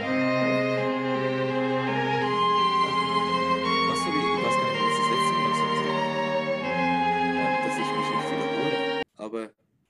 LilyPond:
<<
  \new Staff \with { instrumentName = "Violin" } { \time 3/4 \key aes \major \tempo 4 = 81 ees''4 c''4. aes''8 | c'''2 des'''4 | c'''2 bes''8 r8 | aes''4. c'''8 g''4 | }
  \new Staff \with { instrumentName = "Violin" } { \time 3/4 \key aes \major c''4 aes'8 g'8 aes'8 bes'8 | aes'8 g'8 aes'8 c''8 bes'8 aes'8 | c''8 bes'8 g'8 bes'8 des''4 | c''8 aes'8 c''8 aes'8 bes'4 | }
  \new Staff \with { instrumentName = "Viola" } { \time 3/4 \key aes \major c'8 aes8 c'8 aes8 c'8 aes8 | aes2. | g2. | c'2 des'4 | }
  \new Staff \with { instrumentName = "Cello" } { \clef bass \time 3/4 \key aes \major c4 c4 c4 | f,2. | ees,2. | f,4 ees,2 | }
>>